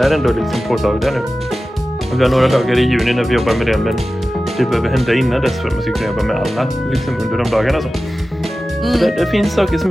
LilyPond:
<<
  \new Staff \with { instrumentName = "Clean electric guitar" } { \time 4/4 \key e \lydian \tempo 4 = 121 r4 <gis' b' dis''>16 r4. r16 <gis' b' dis''>16 r8. | r4 <fis' ais' dis''>16 r4. r16 <fis' ais' dis''>16 r8. | r4 <fis' ais' e''>16 r4. r16 <fis' ais' e''>16 r8. | r4 <fis' ais' dis''>16 r4. r16 <fis' ais' dis''>16 r8. |
r4 <e' gis' dis''>16 r4. r16 <e' gis' dis''>16 r8. | }
  \new Staff \with { instrumentName = "Tonewheel organ" } { \time 4/4 \key e \lydian gis'2 ais'8 b'8 gis'8 gis'8 | fis'2. r8 gis'8~ | gis'2 ais'8 b'8 ais'8 ais'8 | b'2. r4 |
r4 cis''4 dis''4 b'8 ais'8 | }
  \new Staff \with { instrumentName = "Reed electric piano" } { \time 4/4 \key e \lydian <gis e' dis''>8 r16 <gis e' dis''>16 r16 <gis e' dis''>4. r4 r16 | <fis dis' ais'>8 r16 <fis dis' ais'>16 r16 <fis dis' fis'>4. r4 r16 | <fis e' ais'>8 r16 <fis e' gis'>16 r16 <fis e' ais'>4. r4 r16 | <dis b ais'>8 r16 <dis b ais'>16 r16 <dis b cis'>4. r4 r16 |
<e dis' gis'>8 r16 <e dis' gis'>16 r16 <e dis' g' gis'>4. r4 r16 | }
  \new Staff \with { instrumentName = "Clean electric guitar" } { \time 4/4 \key e \lydian r1 | r2 r16 cis'16 <cis ais>16 cis'16 <fis dis'>16 <ais fis'>8. | r1 | r2. r16 <fis dis'>16 <ais fis'>16 <fis dis'>16~ |
<fis dis'>16 r2. r8. | }
  \new Staff \with { instrumentName = "Fingered electric bass" } { \clef bass \time 4/4 \key e \lydian e,8. dis,16 r8 cis,8 r8 b,,8 r8 dis,8 | fis,8. e,16 r8 dis,8 r8 cis,8 cis,8 e,8 | fis,8. e,16 r8 dis,8 r8 cis,8 e,8 ais,,8 | b,,8. ais,,16 r8 gis,,8 fis,,8. fis,,16 ais,,8 dis,8 |
e,8. dis,16 r8 cis,8 r8 b,,8 dis,8 e,8 | }
  \new DrumStaff \with { instrumentName = "Drums" } \drummode { \time 4/4 <hh bd sn>8 <hh bd>8 <hh sn>8 hh8 <hh bd sn>8 hh16 sn16 <hh sn>8 <hh bd>8 | <hh bd sn>8 <hh bd>8 <hh sn>8 hh8 <hh bd sn>8 hh16 sn16 <hh sn>8 <hh bd>8 | <hh bd sn>8 <hh bd>8 <hh sn>8 hh8 <hh bd sn>8 hh8 <hh sn>8 <hh bd>8 | <hh bd sn>8 <hh bd>8 <hh sn>8 hh8 <hh bd sn>8 hh8 <hh sn>8 <hh bd>16 hh16 |
<hh bd sn>16 hh16 <hh bd>8 <hh sn>8 hh8 <hh bd sn>8 hh8 <hh sn>8 <hh bd>16 hh16 | }
>>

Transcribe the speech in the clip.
är ändå liksom påtagliga nu. Vi har några dagar i juni när vi jobbar med det men det behöver hända innan dess för att man ska kunna jobba med alla liksom, under de dagarna. Så, mm. så det, det, finns saker som